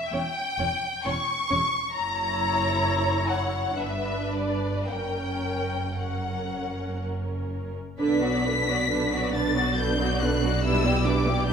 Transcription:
0.11 0.19 E1 soft
0.11 0.20 E2 medium
0.11 0.20 C#4 soft
0.11 0.20 C#5 soft
0.11 1.05 G5 medium
0.11 1.06 G5 medium
0.58 0.66 E1 soft
0.58 0.67 E2 medium
0.58 0.67 C#4 soft
0.58 0.67 C#5 soft
1.04 1.14 E1 soft
1.04 1.14 E2 soft
1.04 1.13 C#4 soft
1.04 1.12 C#5 soft
1.04 1.93 C#6 medium
1.04 1.94 C#6 medium
1.50 1.59 E1 medium
1.50 1.59 E2 soft
1.50 1.58 C#4 soft
1.50 1.58 C#5 soft
1.93 3.75 F#1 medium
1.93 3.74 F#2 medium
1.93 3.74 E4 medium
1.93 3.74 C#5 medium
1.93 3.27 A#5 medium
3.29 3.78 F#5 medium
3.29 3.79 F#5 soft
3.78 4.89 G1 soft
3.78 4.88 G2 soft
3.78 4.90 D4 soft
3.78 4.88 B4 soft
3.78 4.33 E5 soft
3.78 4.33 E5 medium
4.32 4.90 D5 soft
4.32 4.91 D5 soft
4.89 7.74 F#1 soft
4.89 7.74 F#2 soft
4.89 5.96 C#4 soft
4.89 5.96 A#4 soft
4.89 5.96 G5 soft
4.89 5.99 G5 medium
5.97 7.74 C#4 soft
5.97 7.74 A#4 soft
5.97 7.01 F#5 soft
7.98 11.52 B1 medium
7.98 11.52 B2 medium
7.98 8.20 D3 medium
7.98 8.20 D4 soft
7.98 8.20 D4 medium
7.98 8.20 B4 medium
7.98 9.31 B6 medium
8.21 8.45 F#3 soft
8.21 8.45 B3 medium
8.21 8.45 F#4 soft
8.21 8.45 D5 soft
8.44 8.68 D3 soft
8.44 8.67 D4 soft
8.44 8.68 D4 soft
8.44 8.67 B4 soft
8.67 8.90 F#3 soft
8.67 8.90 B3 soft
8.67 8.91 F#4 soft
8.67 8.90 D5 soft
8.88 9.10 D3 soft
8.88 9.09 D4 soft
8.88 9.10 D4 soft
8.88 9.10 B4 soft
9.11 9.34 F#3 soft
9.11 9.34 B3 soft
9.11 9.34 F#4 soft
9.11 9.34 D5 medium
9.33 9.55 D3 soft
9.33 9.55 D4 medium
9.33 9.56 D4 soft
9.33 9.56 B4 soft
9.33 9.78 A6 medium
9.54 9.77 F#3 soft
9.54 9.77 B3 soft
9.54 9.77 F#4 soft
9.54 9.77 D5 soft
9.76 9.98 D3 soft
9.76 9.98 D4 medium
9.76 9.98 B4 soft
9.76 10.20 G6 medium
9.99 10.21 F#3 medium
9.99 10.21 B3 soft
9.99 10.22 F#4 soft
9.99 10.22 D5 soft
10.20 10.43 D3 medium
10.20 10.43 D4 medium
10.20 10.44 D4 medium
10.20 10.44 B4 medium
10.20 10.63 F#6 medium
10.43 10.64 F#3 soft
10.43 10.64 B3 soft
10.43 10.65 F#4 soft
10.43 10.64 D5 soft
10.63 10.83 G3 medium
10.63 10.83 D4 medium
10.63 10.83 E4 medium
10.63 10.83 B4 medium
10.63 11.05 E6 medium
10.84 11.05 B3 medium
10.84 11.06 E4 medium
10.84 11.06 G4 medium
10.84 11.06 D5 medium
11.04 11.26 G3 soft
11.04 11.26 D4 soft
11.04 11.27 E4 soft
11.04 11.27 B4 medium
11.04 11.47 D6 medium
11.26 11.47 B3 medium
11.26 11.47 E4 medium
11.26 11.48 G4 medium
11.26 11.48 D5 medium
11.46 11.52 G3 soft
11.46 11.52 D4 soft
11.46 11.52 E4 medium
11.46 11.52 B4 medium
11.46 11.52 G6 medium

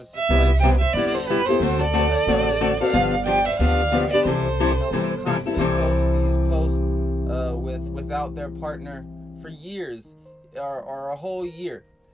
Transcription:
0.16 0.59 E5 medium
0.29 0.82 C2 medium
0.29 0.50 C3 medium
0.29 0.50 G3 medium
0.29 0.50 B3 medium
0.29 0.51 E4 medium
0.29 0.51 G4 medium
0.60 0.74 C3 medium
0.60 0.74 G3 medium
0.60 0.67 E5 medium
0.60 0.69 G5 medium
0.64 0.74 B3 medium
0.64 0.74 E4 medium
0.64 0.74 G4 medium
0.79 0.94 C5 medium
0.79 0.95 E5 medium
0.93 1.47 G1 medium
0.93 1.16 C3 medium
0.93 1.16 G3 medium
0.93 1.17 E4 medium
0.93 1.13 B4 medium
0.93 1.16 D5 medium
0.97 1.17 B3 medium
0.97 1.17 G4 medium
1.13 1.27 A4 medium
1.13 1.29 C5 medium
1.27 1.40 C3 medium
1.27 1.40 G3 medium
1.27 1.40 B3 medium
1.27 1.40 E4 medium
1.27 1.46 G4 medium
1.27 1.40 G4 medium
1.27 1.47 B4 medium
1.46 1.61 E4 soft
1.46 1.61 G4 soft
1.46 1.78 A4 medium
1.46 1.82 C5 medium
1.50 1.62 B3 soft
1.60 2.13 D2 medium
1.60 1.82 D3 medium
1.60 1.82 A3 medium
1.60 1.82 C4 medium
1.60 1.82 F#4 medium
1.60 1.82 A4 medium
1.79 2.77 A4 medium
1.79 2.80 D5 medium
1.93 2.05 D3 medium
1.93 2.05 A3 medium
1.93 2.05 C4 medium
1.93 2.05 F#4 medium
1.93 2.05 A4 medium
2.27 2.80 A1 medium
2.27 2.48 D3 medium
2.27 2.48 A3 medium
2.27 2.48 C4 medium
2.27 2.48 F#4 medium
2.27 2.48 A4 medium
2.60 2.71 D3 medium
2.60 2.72 A3 medium
2.60 2.72 C4 medium
2.60 2.72 F#4 medium
2.60 2.72 A4 medium
2.77 2.93 F#4 soft
2.77 2.93 A4 soft
2.77 3.22 D5 medium
2.77 3.24 F5 medium
2.82 2.93 C4 soft
2.93 3.46 G1 medium
2.93 3.14 D3 medium
2.93 3.14 F3 medium
2.93 3.14 B3 medium
2.93 3.14 D4 medium
2.93 3.15 G4 medium
3.26 3.37 D3 medium
3.26 3.38 F3 medium
3.26 3.38 B3 medium
3.26 3.38 D4 medium
3.26 3.38 G4 medium
3.26 3.44 D5 medium
3.26 3.47 G5 medium
3.44 3.58 C5 medium
3.44 3.59 E5 medium
3.59 4.12 D2 medium
3.59 3.80 D3 medium
3.59 3.81 F3 medium
3.59 3.81 B3 medium
3.59 3.81 D4 medium
3.59 3.81 G4 medium
3.59 4.09 D5 medium
3.59 4.09 F5 medium
3.92 4.03 D3 medium
3.92 4.03 F3 medium
3.92 4.04 B3 medium
3.92 4.04 D4 medium
3.92 4.04 G4 medium
4.13 4.26 B3 soft
4.13 4.26 D4 medium
4.13 4.25 G4 soft
4.13 4.25 B4 medium
4.13 4.25 D5 medium
4.25 4.78 C2 medium
4.25 4.47 C3 medium
4.25 4.47 E3 medium
4.25 4.47 G3 medium
4.25 4.47 C4 medium
4.25 4.47 E4 medium
4.25 5.21 A4 medium
4.25 4.47 A4 medium
4.25 5.21 C5 medium
4.60 4.70 C3 medium
4.60 4.70 E3 medium
4.60 4.70 G3 medium
4.60 4.71 C4 medium
4.60 4.71 E4 medium
4.60 4.70 A4 medium
4.91 5.44 G1 medium
4.91 5.12 C3 medium
4.91 5.13 E3 medium
4.91 5.13 G3 medium
4.91 5.13 C4 medium
4.91 5.13 E4 medium
4.91 5.13 A4 medium
5.26 5.36 C3 medium
5.26 5.36 E3 medium
5.26 5.37 G3 medium
5.26 5.36 C4 medium
5.26 5.37 E4 medium
5.26 5.37 A4 medium
5.46 5.58 G3 soft
5.46 5.58 C4 soft
5.46 5.58 E4 soft
5.46 5.58 A4 soft
5.57 9.45 C2 medium
5.57 9.51 C3 medium
5.57 9.52 E3 medium
5.57 9.52 G3 medium
5.57 9.53 C4 medium
5.61 9.53 E4 medium
5.61 9.53 A4 medium

